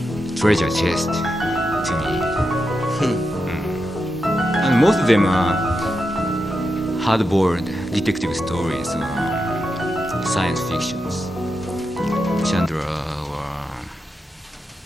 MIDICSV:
0, 0, Header, 1, 2, 480
1, 0, Start_track
1, 0, Tempo, 340909
1, 601, Time_signature, 3, 2, 24, 8
1, 1544, Tempo, 322407
1, 2984, Tempo, 312989
1, 8264, Tempo, 342466
1, 12104, Tempo, 311850
1, 18896, End_track
2, 0, Start_track
2, 0, Title_t, "Grand piano"
2, 0, Program_c, 0, 0
2, 0, Control_c, 0, 64, 127
2, 0, Note_on_c, 0, 47, 47
2, 0, Note_on_c, 0, 56, 34
2, 0, Note_on_c, 0, 59, 38
2, 0, Note_on_c, 0, 76, 62
2, 122, Note_on_c, 0, 52, 37
2, 127, Control_c, 0, 64, 0
2, 131, Note_off_c, 0, 56, 0
2, 131, Note_on_c, 0, 56, 37
2, 133, Note_off_c, 0, 59, 0
2, 133, Note_on_c, 0, 59, 34
2, 146, Note_off_c, 0, 47, 0
2, 355, Note_off_c, 0, 76, 0
2, 559, Note_off_c, 0, 52, 0
2, 563, Note_off_c, 0, 56, 0
2, 565, Note_off_c, 0, 59, 0
2, 582, Note_on_c, 0, 83, 86
2, 599, Note_on_c, 0, 71, 60
2, 615, Note_on_c, 0, 28, 50
2, 616, Note_on_c, 0, 40, 61
2, 814, Note_on_c, 0, 85, 70
2, 817, Note_off_c, 0, 71, 0
2, 825, Note_off_c, 0, 83, 0
2, 827, Note_on_c, 0, 73, 54
2, 922, Control_c, 0, 64, 127
2, 1053, Note_off_c, 0, 73, 0
2, 1054, Note_on_c, 0, 83, 78
2, 1063, Note_off_c, 0, 85, 0
2, 1066, Note_off_c, 0, 28, 0
2, 1066, Note_off_c, 0, 40, 0
2, 1071, Note_on_c, 0, 71, 57
2, 1084, Note_on_c, 0, 56, 39
2, 1093, Note_on_c, 0, 64, 44
2, 1283, Note_on_c, 0, 87, 75
2, 1293, Note_off_c, 0, 71, 0
2, 1301, Note_off_c, 0, 83, 0
2, 1305, Note_on_c, 0, 75, 55
2, 1504, Note_off_c, 0, 56, 0
2, 1508, Note_off_c, 0, 64, 0
2, 1524, Note_on_c, 0, 88, 68
2, 1526, Note_off_c, 0, 75, 0
2, 1531, Note_off_c, 0, 87, 0
2, 1537, Note_on_c, 0, 76, 52
2, 1555, Note_on_c, 0, 52, 42
2, 1563, Control_c, 0, 64, 0
2, 1563, Note_on_c, 0, 56, 47
2, 1569, Note_on_c, 0, 64, 44
2, 1765, Note_on_c, 0, 92, 81
2, 1766, Note_off_c, 0, 76, 0
2, 1777, Note_off_c, 0, 88, 0
2, 1780, Note_on_c, 0, 80, 63
2, 1979, Note_off_c, 0, 52, 0
2, 1983, Note_off_c, 0, 56, 0
2, 1987, Note_off_c, 0, 64, 0
2, 1999, Note_on_c, 0, 90, 91
2, 2000, Note_off_c, 0, 80, 0
2, 2009, Note_off_c, 0, 92, 0
2, 2017, Note_on_c, 0, 78, 71
2, 2032, Note_on_c, 0, 33, 59
2, 2034, Note_on_c, 0, 21, 52
2, 2228, Note_on_c, 0, 88, 78
2, 2234, Note_off_c, 0, 78, 0
2, 2241, Note_off_c, 0, 90, 0
2, 2244, Note_on_c, 0, 76, 56
2, 2338, Control_c, 0, 64, 127
2, 2472, Note_off_c, 0, 76, 0
2, 2476, Note_on_c, 0, 87, 87
2, 2481, Note_off_c, 0, 88, 0
2, 2485, Note_off_c, 0, 33, 0
2, 2486, Note_off_c, 0, 21, 0
2, 2493, Note_on_c, 0, 75, 60
2, 2507, Note_on_c, 0, 54, 40
2, 2512, Note_on_c, 0, 66, 45
2, 2713, Note_on_c, 0, 85, 72
2, 2723, Note_off_c, 0, 75, 0
2, 2731, Note_off_c, 0, 87, 0
2, 2731, Note_on_c, 0, 73, 52
2, 2943, Note_off_c, 0, 54, 0
2, 2945, Note_off_c, 0, 66, 0
2, 2961, Note_on_c, 0, 90, 82
2, 2962, Note_off_c, 0, 73, 0
2, 2971, Note_off_c, 0, 85, 0
2, 2977, Note_on_c, 0, 78, 64
2, 2995, Note_on_c, 0, 49, 40
2, 2996, Control_c, 0, 64, 0
2, 2999, Note_on_c, 0, 54, 44
2, 3006, Note_on_c, 0, 66, 47
2, 3203, Note_on_c, 0, 88, 78
2, 3205, Note_off_c, 0, 78, 0
2, 3214, Note_off_c, 0, 90, 0
2, 3217, Note_on_c, 0, 76, 65
2, 3416, Note_off_c, 0, 49, 0
2, 3419, Note_off_c, 0, 54, 0
2, 3423, Note_off_c, 0, 66, 0
2, 3437, Note_off_c, 0, 76, 0
2, 3439, Note_on_c, 0, 87, 81
2, 3446, Note_off_c, 0, 88, 0
2, 3455, Note_on_c, 0, 75, 65
2, 3469, Note_on_c, 0, 23, 50
2, 3470, Note_on_c, 0, 35, 61
2, 3663, Note_on_c, 0, 85, 78
2, 3673, Note_off_c, 0, 75, 0
2, 3681, Note_off_c, 0, 87, 0
2, 3684, Note_on_c, 0, 73, 63
2, 3722, Control_c, 0, 64, 127
2, 3913, Note_off_c, 0, 73, 0
2, 3917, Note_on_c, 0, 83, 76
2, 3919, Note_off_c, 0, 85, 0
2, 3924, Note_off_c, 0, 23, 0
2, 3925, Note_off_c, 0, 35, 0
2, 3935, Note_on_c, 0, 71, 64
2, 3956, Note_on_c, 0, 54, 44
2, 3961, Note_on_c, 0, 66, 46
2, 4154, Note_on_c, 0, 85, 76
2, 4165, Note_off_c, 0, 71, 0
2, 4170, Note_on_c, 0, 73, 51
2, 4174, Note_off_c, 0, 83, 0
2, 4396, Note_off_c, 0, 54, 0
2, 4399, Note_off_c, 0, 66, 0
2, 4409, Note_off_c, 0, 73, 0
2, 4410, Note_on_c, 0, 87, 77
2, 4419, Note_off_c, 0, 85, 0
2, 4427, Note_on_c, 0, 75, 62
2, 4447, Note_on_c, 0, 51, 44
2, 4451, Note_on_c, 0, 54, 43
2, 4454, Note_on_c, 0, 66, 52
2, 4455, Control_c, 0, 64, 0
2, 4871, Note_off_c, 0, 51, 0
2, 4873, Note_off_c, 0, 54, 0
2, 4875, Note_off_c, 0, 66, 0
2, 4922, Note_on_c, 0, 30, 58
2, 4924, Note_on_c, 0, 42, 58
2, 5213, Control_c, 0, 64, 127
2, 5374, Note_off_c, 0, 30, 0
2, 5374, Note_off_c, 0, 42, 0
2, 5401, Note_on_c, 0, 54, 41
2, 5407, Note_on_c, 0, 66, 45
2, 5827, Note_off_c, 0, 54, 0
2, 5830, Note_off_c, 0, 66, 0
2, 5876, Note_on_c, 0, 51, 44
2, 5880, Note_on_c, 0, 54, 46
2, 5888, Control_c, 0, 64, 0
2, 5890, Note_on_c, 0, 66, 48
2, 6042, Note_off_c, 0, 75, 0
2, 6095, Note_off_c, 0, 87, 0
2, 6301, Note_off_c, 0, 51, 0
2, 6303, Note_off_c, 0, 54, 0
2, 6309, Note_off_c, 0, 66, 0
2, 6310, Note_on_c, 0, 88, 95
2, 6332, Note_on_c, 0, 76, 69
2, 6344, Note_on_c, 0, 37, 62
2, 6345, Note_on_c, 0, 25, 55
2, 6540, Note_on_c, 0, 90, 85
2, 6556, Note_off_c, 0, 76, 0
2, 6562, Note_off_c, 0, 88, 0
2, 6563, Note_on_c, 0, 78, 65
2, 6598, Control_c, 0, 64, 127
2, 6781, Note_on_c, 0, 92, 95
2, 6794, Note_off_c, 0, 78, 0
2, 6798, Note_on_c, 0, 80, 74
2, 6799, Note_off_c, 0, 90, 0
2, 6805, Note_off_c, 0, 37, 0
2, 6806, Note_off_c, 0, 25, 0
2, 6814, Note_on_c, 0, 61, 45
2, 6827, Note_on_c, 0, 64, 48
2, 7021, Note_on_c, 0, 90, 85
2, 7034, Note_off_c, 0, 80, 0
2, 7041, Note_on_c, 0, 78, 62
2, 7043, Note_off_c, 0, 92, 0
2, 7256, Note_off_c, 0, 61, 0
2, 7263, Note_off_c, 0, 64, 0
2, 7269, Note_on_c, 0, 88, 85
2, 7279, Note_off_c, 0, 78, 0
2, 7287, Note_off_c, 0, 90, 0
2, 7293, Note_on_c, 0, 76, 64
2, 7309, Note_on_c, 0, 56, 47
2, 7315, Note_on_c, 0, 61, 42
2, 7321, Note_on_c, 0, 64, 48
2, 7325, Control_c, 0, 64, 0
2, 7520, Note_on_c, 0, 87, 82
2, 7525, Note_off_c, 0, 76, 0
2, 7531, Note_off_c, 0, 88, 0
2, 7541, Note_on_c, 0, 75, 69
2, 7738, Note_off_c, 0, 56, 0
2, 7741, Note_off_c, 0, 61, 0
2, 7745, Note_off_c, 0, 64, 0
2, 7751, Note_on_c, 0, 85, 82
2, 7764, Note_off_c, 0, 75, 0
2, 7767, Note_on_c, 0, 73, 61
2, 7770, Note_off_c, 0, 87, 0
2, 7785, Note_on_c, 0, 21, 55
2, 7789, Note_on_c, 0, 33, 53
2, 7991, Note_on_c, 0, 90, 81
2, 7994, Note_off_c, 0, 73, 0
2, 8003, Note_off_c, 0, 85, 0
2, 8007, Note_on_c, 0, 78, 64
2, 8090, Control_c, 0, 64, 127
2, 8222, Note_on_c, 0, 88, 78
2, 8239, Note_off_c, 0, 78, 0
2, 8248, Note_on_c, 0, 76, 51
2, 8249, Note_off_c, 0, 21, 0
2, 8249, Note_off_c, 0, 90, 0
2, 8251, Note_off_c, 0, 33, 0
2, 8261, Note_on_c, 0, 61, 42
2, 8267, Note_on_c, 0, 64, 46
2, 8456, Note_on_c, 0, 87, 77
2, 8471, Note_off_c, 0, 76, 0
2, 8472, Note_on_c, 0, 75, 50
2, 8476, Note_off_c, 0, 88, 0
2, 8685, Note_off_c, 0, 61, 0
2, 8688, Note_off_c, 0, 64, 0
2, 8700, Note_on_c, 0, 85, 68
2, 8705, Note_off_c, 0, 75, 0
2, 8714, Note_off_c, 0, 87, 0
2, 8717, Note_on_c, 0, 73, 54
2, 8739, Note_on_c, 0, 56, 37
2, 8740, Note_on_c, 0, 61, 42
2, 8743, Note_on_c, 0, 64, 44
2, 8753, Control_c, 0, 64, 0
2, 8933, Note_on_c, 0, 88, 77
2, 8946, Note_off_c, 0, 73, 0
2, 8950, Note_on_c, 0, 76, 54
2, 8955, Note_off_c, 0, 85, 0
2, 9155, Note_off_c, 0, 88, 0
2, 9166, Note_off_c, 0, 56, 0
2, 9166, Note_off_c, 0, 61, 0
2, 9168, Note_off_c, 0, 64, 0
2, 9171, Note_off_c, 0, 76, 0
2, 9176, Note_on_c, 0, 88, 87
2, 9192, Note_on_c, 0, 76, 65
2, 9205, Note_on_c, 0, 35, 52
2, 9210, Note_on_c, 0, 23, 49
2, 9518, Control_c, 0, 64, 127
2, 9650, Note_off_c, 0, 76, 0
2, 9666, Note_on_c, 0, 87, 56
2, 9677, Note_off_c, 0, 35, 0
2, 9677, Note_off_c, 0, 88, 0
2, 9678, Note_on_c, 0, 75, 43
2, 9680, Note_off_c, 0, 23, 0
2, 9696, Note_on_c, 0, 59, 37
2, 9700, Note_on_c, 0, 63, 46
2, 10131, Note_off_c, 0, 59, 0
2, 10133, Note_off_c, 0, 63, 0
2, 10177, Note_on_c, 0, 54, 37
2, 10179, Note_on_c, 0, 59, 35
2, 10188, Note_on_c, 0, 63, 41
2, 10197, Control_c, 0, 64, 0
2, 10612, Note_off_c, 0, 54, 0
2, 10613, Note_off_c, 0, 59, 0
2, 10619, Note_off_c, 0, 63, 0
2, 10667, Note_on_c, 0, 30, 43
2, 10668, Note_on_c, 0, 42, 45
2, 10930, Control_c, 0, 64, 127
2, 11133, Note_off_c, 0, 30, 0
2, 11133, Note_off_c, 0, 42, 0
2, 11149, Note_on_c, 0, 59, 38
2, 11157, Note_on_c, 0, 63, 36
2, 11589, Note_off_c, 0, 59, 0
2, 11593, Note_off_c, 0, 63, 0
2, 11642, Note_on_c, 0, 54, 37
2, 11647, Note_on_c, 0, 59, 32
2, 11649, Control_c, 0, 64, 0
2, 11658, Note_on_c, 0, 63, 40
2, 11811, Note_off_c, 0, 75, 0
2, 11861, Note_off_c, 0, 87, 0
2, 12060, Note_off_c, 0, 54, 0
2, 12063, Note_off_c, 0, 59, 0
2, 12069, Note_off_c, 0, 63, 0
2, 12086, Note_on_c, 0, 83, 67
2, 12102, Note_on_c, 0, 71, 53
2, 12119, Note_on_c, 0, 40, 46
2, 12122, Note_on_c, 0, 28, 40
2, 12318, Note_on_c, 0, 85, 59
2, 12328, Note_off_c, 0, 71, 0
2, 12337, Note_off_c, 0, 83, 0
2, 12338, Note_on_c, 0, 73, 47
2, 12427, Control_c, 0, 64, 127
2, 12568, Note_on_c, 0, 83, 65
2, 12570, Note_off_c, 0, 73, 0
2, 12577, Note_off_c, 0, 85, 0
2, 12585, Note_off_c, 0, 40, 0
2, 12586, Note_off_c, 0, 28, 0
2, 12590, Note_on_c, 0, 71, 53
2, 12603, Note_on_c, 0, 59, 34
2, 12611, Note_on_c, 0, 64, 36
2, 12805, Note_on_c, 0, 87, 62
2, 12817, Note_off_c, 0, 71, 0
2, 12822, Note_on_c, 0, 75, 45
2, 12823, Note_off_c, 0, 83, 0
2, 13033, Note_off_c, 0, 59, 0
2, 13037, Note_off_c, 0, 64, 0
2, 13052, Note_off_c, 0, 75, 0
2, 13057, Note_on_c, 0, 88, 63
2, 13060, Note_off_c, 0, 87, 0
2, 13074, Note_on_c, 0, 76, 47
2, 13088, Note_on_c, 0, 56, 35
2, 13096, Control_c, 0, 64, 0
2, 13101, Note_on_c, 0, 59, 34
2, 13105, Note_on_c, 0, 64, 37
2, 13284, Note_on_c, 0, 92, 67
2, 13296, Note_off_c, 0, 76, 0
2, 13302, Note_on_c, 0, 80, 54
2, 13304, Note_off_c, 0, 88, 0
2, 13508, Note_off_c, 0, 56, 0
2, 13515, Note_off_c, 0, 59, 0
2, 13517, Note_off_c, 0, 64, 0
2, 13522, Note_on_c, 0, 90, 77
2, 13526, Note_off_c, 0, 80, 0
2, 13533, Note_off_c, 0, 92, 0
2, 13539, Note_on_c, 0, 78, 65
2, 13552, Note_on_c, 0, 21, 42
2, 13555, Note_on_c, 0, 33, 45
2, 13748, Note_on_c, 0, 88, 62
2, 13762, Note_off_c, 0, 78, 0
2, 13766, Note_on_c, 0, 76, 55
2, 13771, Note_off_c, 0, 90, 0
2, 13823, Control_c, 0, 64, 127
2, 13991, Note_on_c, 0, 87, 66
2, 13999, Note_off_c, 0, 76, 0
2, 14007, Note_off_c, 0, 88, 0
2, 14013, Note_off_c, 0, 21, 0
2, 14014, Note_off_c, 0, 33, 0
2, 14015, Note_on_c, 0, 75, 53
2, 14032, Note_on_c, 0, 61, 38
2, 14034, Note_on_c, 0, 66, 36
2, 14239, Note_on_c, 0, 85, 68
2, 14248, Note_off_c, 0, 75, 0
2, 14253, Note_off_c, 0, 87, 0
2, 14262, Note_on_c, 0, 73, 47
2, 14474, Note_off_c, 0, 61, 0
2, 14475, Note_off_c, 0, 66, 0
2, 14487, Note_on_c, 0, 90, 75
2, 14497, Note_off_c, 0, 73, 0
2, 14501, Note_on_c, 0, 78, 54
2, 14504, Note_off_c, 0, 85, 0
2, 14522, Note_on_c, 0, 54, 38
2, 14530, Note_on_c, 0, 61, 38
2, 14532, Control_c, 0, 64, 0
2, 14533, Note_on_c, 0, 66, 41
2, 14738, Note_off_c, 0, 78, 0
2, 14738, Note_on_c, 0, 88, 74
2, 14748, Note_off_c, 0, 90, 0
2, 14757, Note_on_c, 0, 76, 57
2, 14951, Note_off_c, 0, 54, 0
2, 14955, Note_off_c, 0, 61, 0
2, 14957, Note_off_c, 0, 66, 0
2, 14973, Note_on_c, 0, 87, 80
2, 14977, Note_off_c, 0, 76, 0
2, 14984, Note_off_c, 0, 88, 0
2, 14988, Note_on_c, 0, 75, 62
2, 15005, Note_on_c, 0, 35, 52
2, 15007, Note_on_c, 0, 23, 47
2, 15199, Note_on_c, 0, 85, 74
2, 15205, Note_off_c, 0, 75, 0
2, 15214, Note_off_c, 0, 87, 0
2, 15216, Note_on_c, 0, 73, 53
2, 15272, Control_c, 0, 64, 127
2, 15430, Note_on_c, 0, 83, 76
2, 15438, Note_off_c, 0, 73, 0
2, 15446, Note_off_c, 0, 85, 0
2, 15446, Note_on_c, 0, 71, 58
2, 15450, Note_off_c, 0, 35, 0
2, 15451, Note_off_c, 0, 23, 0
2, 15464, Note_on_c, 0, 59, 42
2, 15472, Note_on_c, 0, 66, 44
2, 15666, Note_on_c, 0, 85, 67
2, 15672, Note_off_c, 0, 71, 0
2, 15676, Note_on_c, 0, 73, 49
2, 15681, Note_off_c, 0, 83, 0
2, 15891, Note_off_c, 0, 59, 0
2, 15895, Note_off_c, 0, 66, 0
2, 15900, Note_on_c, 0, 87, 75
2, 15909, Note_off_c, 0, 73, 0
2, 15918, Note_on_c, 0, 75, 55
2, 15921, Note_off_c, 0, 85, 0
2, 15939, Note_on_c, 0, 59, 40
2, 15940, Note_on_c, 0, 54, 46
2, 15945, Note_on_c, 0, 66, 45
2, 15950, Control_c, 0, 64, 0
2, 16362, Note_off_c, 0, 54, 0
2, 16362, Note_off_c, 0, 59, 0
2, 16365, Note_off_c, 0, 66, 0
2, 16415, Note_on_c, 0, 42, 55
2, 16417, Note_on_c, 0, 30, 50
2, 16718, Control_c, 0, 64, 127
2, 16872, Note_off_c, 0, 42, 0
2, 16873, Note_off_c, 0, 30, 0
2, 16892, Note_on_c, 0, 59, 40
2, 16901, Note_on_c, 0, 66, 49
2, 17328, Note_off_c, 0, 59, 0
2, 17332, Note_off_c, 0, 66, 0
2, 17377, Note_on_c, 0, 54, 40
2, 17382, Note_on_c, 0, 59, 47
2, 17393, Control_c, 0, 64, 0
2, 17394, Note_on_c, 0, 66, 46
2, 17543, Note_off_c, 0, 75, 0
2, 17596, Note_off_c, 0, 87, 0
2, 17806, Note_off_c, 0, 54, 0
2, 17809, Note_off_c, 0, 59, 0
2, 17815, Note_off_c, 0, 66, 0
2, 17826, Note_on_c, 0, 83, 83
2, 17841, Note_on_c, 0, 71, 63
2, 17860, Note_on_c, 0, 37, 63
2, 17863, Note_on_c, 0, 25, 54
2, 18065, Note_off_c, 0, 71, 0
2, 18069, Note_on_c, 0, 85, 70
2, 18075, Note_off_c, 0, 83, 0
2, 18089, Note_on_c, 0, 73, 57
2, 18098, Control_c, 0, 64, 127
2, 18298, Note_on_c, 0, 83, 73
2, 18313, Note_off_c, 0, 73, 0
2, 18318, Note_on_c, 0, 71, 53
2, 18319, Note_off_c, 0, 37, 0
2, 18320, Note_off_c, 0, 85, 0
2, 18321, Note_off_c, 0, 25, 0
2, 18334, Note_on_c, 0, 56, 45
2, 18340, Note_on_c, 0, 64, 50
2, 18545, Note_on_c, 0, 87, 71
2, 18552, Note_off_c, 0, 71, 0
2, 18559, Note_off_c, 0, 83, 0
2, 18568, Note_on_c, 0, 75, 51
2, 18775, Note_off_c, 0, 56, 0
2, 18778, Note_off_c, 0, 64, 0
2, 18786, Note_on_c, 0, 88, 70
2, 18801, Note_off_c, 0, 75, 0
2, 18801, Note_on_c, 0, 76, 53
2, 18807, Note_off_c, 0, 87, 0
2, 18816, Note_on_c, 0, 49, 45
2, 18827, Note_on_c, 0, 56, 39
2, 18833, Note_on_c, 0, 64, 50
2, 18838, Control_c, 0, 64, 0
2, 18896, Note_off_c, 0, 49, 0
2, 18896, Note_off_c, 0, 56, 0
2, 18896, Note_off_c, 0, 64, 0
2, 18896, Note_off_c, 0, 76, 0
2, 18896, Note_off_c, 0, 88, 0
2, 18896, End_track
0, 0, End_of_file